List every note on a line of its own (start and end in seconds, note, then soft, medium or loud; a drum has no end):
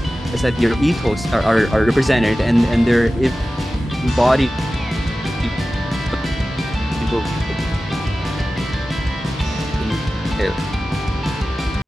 0.05 0.19 E1 medium
0.05 0.23 E2 medium
0.05 0.23 B2 loud
0.05 0.23 E3 medium
0.05 0.37 B4 medium
0.05 0.36 B5 loud
0.05 kick medium
0.05 open hi-hat soft
0.23 0.35 E1 medium
0.23 0.38 E2 medium
0.23 0.39 B2 medium
0.23 snare loud
0.37 0.64 E1 medium
0.37 0.54 E2 medium
0.37 0.54 B2 medium
0.37 0.70 B4 medium
0.37 0.70 B5 loud
0.37 kick loud
0.37 open hi-hat medium
0.55 0.72 E2 medium
0.55 0.72 B2 medium
0.55 0.72 E3 medium
0.59 snare loud
0.71 0.86 D2 loud
0.71 0.89 E2 medium
0.71 0.89 B2 medium
0.71 0.88 G4 medium
0.71 0.88 G5 medium
0.71 kick loud
0.71 open hi-hat medium
0.89 1.03 E1 medium
0.89 1.06 E2 medium
0.89 1.06 B2 medium
0.89 1.07 E3 medium
0.89 1.06 G4 medium
0.89 1.05 G5 medium
0.89 snare loud
1.05 1.20 B1 medium
1.05 1.22 E2 medium
1.05 1.22 B2 medium
1.05 1.38 F4 medium
1.05 1.37 F5 medium
1.05 kick loud
1.05 open hi-hat medium
1.23 1.36 G1 medium
1.23 1.39 G2 medium
1.23 1.39 D3 medium
1.23 1.40 G3 medium
1.23 snare loud
1.32 kick medium
1.40 1.52 G1 loud
1.40 1.56 G2 medium
1.40 1.56 D3 medium
1.40 1.57 G3 loud
1.40 1.56 E4 medium
1.40 1.58 E5 medium
1.40 kick medium
1.40 open hi-hat medium
1.56 1.69 G1 medium
1.56 1.72 G2 medium
1.56 1.72 D3 medium
1.56 1.88 G4 medium
1.56 1.90 G5 loud
1.56 snare loud
1.73 1.85 D2 medium
1.73 1.88 G2 medium
1.73 1.88 D3 medium
1.73 kick loud
1.73 open hi-hat soft
1.89 2.02 G1 medium
1.89 2.04 G2 medium
1.89 2.05 D3 loud
1.89 2.06 G3 medium
1.89 2.06 G4 medium
1.89 2.05 G5 medium
1.89 snare loud
2.06 2.21 G2 medium
2.06 2.19 G2 medium
2.06 2.21 D3 medium
2.06 2.38 A4 medium
2.06 2.37 A5 medium
2.06 kick loud
2.06 open hi-hat medium
2.23 2.35 G1 medium
2.23 2.39 G2 medium
2.23 2.40 D3 medium
2.23 2.40 G3 medium
2.23 snare loud
2.39 2.52 G1 medium
2.39 2.55 G2 medium
2.39 2.56 D3 medium
2.39 2.72 A4 medium
2.39 2.72 A5 medium
2.39 kick loud
2.39 open hi-hat medium
2.55 2.68 F1 medium
2.55 2.72 F2 medium
2.55 2.73 C3 medium
2.55 2.73 F3 medium
2.55 snare loud
2.65 kick medium
2.73 2.86 F1 medium
2.73 2.88 F2 medium
2.73 2.89 C3 loud
2.73 2.89 F3 loud
2.73 3.05 F4 medium
2.73 3.04 F5 medium
2.73 kick loud
2.73 open hi-hat medium
2.89 3.01 F1 loud
2.89 3.04 F2 medium
2.89 3.04 C3 medium
2.89 snare medium
3.05 3.31 F1 medium
3.05 3.21 F2 medium
3.05 3.21 C3 medium
3.05 kick loud
3.05 open hi-hat soft
3.23 3.39 F2 medium
3.23 3.40 C3 medium
3.23 3.40 F3 medium
3.23 3.71 D4 medium
3.23 3.71 D5 medium
3.23 snare loud
3.40 3.52 G1 loud
3.40 3.56 G2 medium
3.40 3.56 D3 medium
3.40 3.56 G3 medium
3.40 kick loud
3.40 open hi-hat medium
3.58 3.70 G1 medium
3.58 3.73 G2 medium
3.58 3.73 D3 medium
3.58 3.74 G3 medium
3.58 snare loud
3.74 3.86 D2 medium
3.74 3.89 G2 medium
3.74 3.89 D3 medium
3.74 kick loud
3.74 open hi-hat medium
3.90 4.02 E2 medium
3.90 4.05 G2 medium
3.90 4.06 D3 medium
3.90 4.06 G4 medium
3.90 snare medium
3.94 4.09 G5 medium
4.07 4.22 D2 loud
4.07 4.25 D3 medium
4.07 4.24 A3 loud
4.07 4.23 D4 loud
4.07 4.38 A4 medium
4.07 4.41 A5 loud
4.07 kick loud
4.07 crash loud
4.24 4.39 D2 medium
4.24 4.40 D3 medium
4.24 4.40 A3 loud
4.24 4.41 D4 loud
4.24 snare loud
4.40 4.56 D2 loud
4.40 4.56 D3 medium
4.40 4.56 A3 medium
4.40 4.57 D4 medium
4.40 4.71 A4 medium
4.40 4.73 A5 medium
4.40 kick loud
4.40 ride medium
4.57 4.73 A1 medium
4.57 4.75 A2 medium
4.57 4.74 E3 loud
4.57 4.73 A3 loud
4.57 snare loud
4.73 4.89 A1 loud
4.73 4.90 A2 medium
4.73 4.91 E3 medium
4.73 4.92 A3 loud
4.73 5.20 E4 medium
4.73 5.25 E5 medium
4.73 kick loud
4.73 ride medium
4.91 5.06 A1 medium
4.91 5.07 A2 medium
4.91 5.07 E3 loud
4.91 5.06 A3 medium
4.91 snare loud
4.99 kick medium
5.07 5.22 A1 loud
5.07 5.23 A2 medium
5.07 5.23 E3 loud
5.07 5.22 A3 medium
5.07 kick loud
5.07 ride medium
5.22 5.39 G1 medium
5.22 5.41 G2 medium
5.22 5.40 D3 loud
5.22 5.39 G3 loud
5.22 5.39 G4 medium
5.22 5.42 G5 loud
5.22 snare loud
5.40 5.55 G1 loud
5.40 5.55 G2 medium
5.40 5.56 D3 loud
5.40 5.56 G3 loud
5.40 5.56 E4 medium
5.40 5.58 E5 medium
5.40 kick loud
5.40 ride medium
5.56 5.72 G1 medium
5.56 5.73 G2 medium
5.56 5.73 D3 loud
5.56 5.72 G3 loud
5.56 5.73 D4 medium
5.56 5.75 D5 medium
5.56 snare loud
5.73 5.88 B1 loud
5.73 5.89 G2 medium
5.73 5.89 D3 medium
5.73 5.89 G3 medium
5.73 5.89 D4 medium
5.73 5.92 D5 medium
5.73 kick loud
5.73 ride medium
5.90 6.05 C2 medium
5.90 6.07 C3 medium
5.90 6.06 G3 loud
5.90 6.06 C4 loud
5.90 6.07 E4 medium
5.90 6.09 E5 medium
5.90 snare loud
6.06 6.37 C2 loud
6.06 6.22 C3 medium
6.06 6.24 G3 loud
6.06 6.24 C4 medium
6.06 6.23 D4 medium
6.06 6.25 D5 medium
6.06 kick loud
6.06 ride medium
6.24 6.40 C3 medium
6.24 6.40 G3 medium
6.24 6.39 C4 medium
6.24 6.55 E4 medium
6.24 6.58 E5 medium
6.24 snare loud
6.32 kick medium
6.40 6.55 C2 loud
6.40 6.56 C3 medium
6.40 6.56 G3 medium
6.40 6.57 C4 medium
6.40 kick loud
6.40 ride medium
6.56 6.71 C2 loud
6.56 6.72 C3 medium
6.56 6.73 G3 medium
6.56 6.73 C4 medium
6.56 6.73 G4 medium
6.56 6.75 G5 loud
6.56 snare loud
6.73 6.88 D2 loud
6.73 6.89 D3 loud
6.73 6.89 A3 loud
6.73 6.88 D4 loud
6.73 7.05 A4 medium
6.73 7.08 A5 medium
6.73 kick loud
6.73 ride medium
6.89 7.04 D2 loud
6.89 7.05 D3 medium
6.89 7.06 A3 medium
6.89 7.06 D4 loud
6.89 snare loud
7.06 7.22 D2 loud
7.06 7.22 D3 medium
7.06 7.22 A3 medium
7.06 7.22 D4 medium
7.06 7.38 A4 medium
7.06 7.41 A5 loud
7.06 kick loud
7.06 ride medium
7.22 7.38 A1 medium
7.22 7.39 A2 loud
7.22 7.38 E3 loud
7.22 7.38 A3 loud
7.22 snare loud
7.39 7.55 A1 loud
7.39 7.54 A2 medium
7.39 7.55 E3 loud
7.39 7.56 A3 loud
7.39 7.87 E4 medium
7.39 7.87 E5 medium
7.39 kick loud
7.39 ride medium
7.56 7.72 A1 medium
7.56 7.73 A2 medium
7.56 7.73 E3 medium
7.56 7.72 A3 medium
7.56 snare loud
7.65 kick medium
7.73 7.88 G1 loud
7.73 7.90 A2 medium
7.73 7.89 E3 medium
7.73 7.89 A3 medium
7.73 kick loud
7.73 ride medium
7.89 8.04 G1 loud
7.89 8.06 G2 medium
7.89 8.05 D3 loud
7.89 8.04 G3 loud
7.89 8.06 G4 medium
7.89 8.06 G5 loud
7.89 snare loud
8.05 8.21 G1 loud
8.05 8.22 G2 loud
8.05 8.22 D3 loud
8.05 8.23 G3 loud
8.05 8.21 E4 medium
8.05 8.23 E5 loud
8.05 kick loud
8.05 ride medium
8.22 8.38 G1 loud
8.22 8.39 G2 medium
8.22 8.39 D3 loud
8.22 8.38 G3 loud
8.22 8.38 D4 medium
8.22 8.38 D5 medium
8.22 snare loud
8.39 8.55 B1 loud
8.39 8.56 G2 medium
8.39 8.56 D3 medium
8.39 8.55 G3 medium
8.39 8.55 D4 medium
8.39 8.56 D5 loud
8.39 kick loud
8.39 ride medium
8.55 8.71 C2 medium
8.55 8.73 C3 medium
8.55 8.72 G3 loud
8.55 8.71 C4 loud
8.55 8.72 E4 medium
8.55 8.74 E5 medium
8.55 snare loud
8.73 9.04 C2 medium
8.73 8.89 C3 medium
8.73 8.89 G3 medium
8.73 8.90 C4 loud
8.73 8.89 D4 medium
8.73 8.89 D5 medium
8.73 kick loud
8.73 ride medium
8.90 9.08 C3 medium
8.90 9.07 G3 medium
8.90 9.07 C4 loud
8.90 9.21 E4 medium
8.90 9.22 E5 medium
8.90 snare loud
8.98 kick loud
9.06 9.22 C2 loud
9.06 9.23 C3 medium
9.06 9.24 G3 medium
9.06 9.25 C4 loud
9.06 kick loud
9.06 ride medium
9.24 9.39 C2 medium
9.24 9.40 C3 medium
9.24 9.40 G3 medium
9.24 9.41 C4 medium
9.24 snare loud
9.40 9.55 D2 medium
9.40 9.58 D3 loud
9.40 9.58 A3 loud
9.40 9.57 D4 loud
9.40 9.87 A4 medium
9.40 9.90 A5 loud
9.40 kick loud
9.40 crash loud
9.57 9.72 D2 medium
9.57 9.73 D3 medium
9.57 9.74 A3 medium
9.57 9.75 D4 loud
9.57 snare loud
9.74 9.89 D2 medium
9.74 9.90 D3 medium
9.74 9.90 A3 medium
9.74 9.91 D4 medium
9.74 kick loud
9.74 ride medium
9.90 10.06 A1 medium
9.90 10.07 A2 loud
9.90 10.06 E3 loud
9.90 10.05 A3 loud
9.90 10.29 C5 medium
9.90 10.34 C6 medium
9.90 snare loud
10.07 10.22 A1 loud
10.07 10.23 A2 medium
10.07 10.24 E3 medium
10.07 10.24 A3 loud
10.07 kick loud
10.07 ride medium
10.24 10.40 A1 medium
10.24 10.42 A2 medium
10.24 10.41 E3 medium
10.24 10.40 A3 medium
10.24 snare loud
10.31 10.72 A4 medium
10.31 10.71 A5 loud
10.31 kick medium
10.41 10.56 F1 loud
10.41 10.58 A2 medium
10.41 10.57 E3 medium
10.41 10.57 A3 loud
10.41 kick loud
10.41 ride medium
10.57 10.72 G1 medium
10.57 10.75 G2 loud
10.57 10.74 D3 medium
10.57 10.73 G3 loud
10.57 snare loud
10.73 10.89 G1 medium
10.73 10.89 G2 medium
10.73 10.90 D3 loud
10.73 10.91 G3 loud
10.73 11.21 G4 medium
10.73 11.23 G5 loud
10.73 kick loud
10.73 ride medium
10.90 11.07 G1 loud
10.90 11.09 G2 medium
10.90 11.09 D3 medium
10.90 11.08 G3 loud
10.90 snare loud
11.08 11.23 G1 medium
11.08 11.25 G2 medium
11.08 11.24 D3 medium
11.08 11.24 G3 medium
11.08 kick loud
11.08 ride medium
11.23 11.41 C2 medium
11.23 11.41 C3 loud
11.23 11.41 G3 loud
11.23 11.40 C4 loud
11.23 11.40 A4 medium
11.23 11.41 A5 medium
11.23 snare loud
11.41 11.72 C2 loud
11.41 11.57 C3 medium
11.41 11.58 G3 loud
11.41 11.59 C4 loud
11.41 11.57 G4 medium
11.41 11.57 G5 loud
11.41 kick loud
11.41 ride medium
11.58 11.75 C3 medium
11.58 11.75 G3 medium
11.58 11.74 C4 loud
11.58 11.82 G4 medium
11.58 11.82 G5 medium
11.58 snare loud
11.67 kick medium
11.74 11.82 C2 medium
11.74 11.82 C3 medium
11.74 11.82 G3 medium
11.74 11.82 C4 loud
11.74 kick loud
11.74 ride medium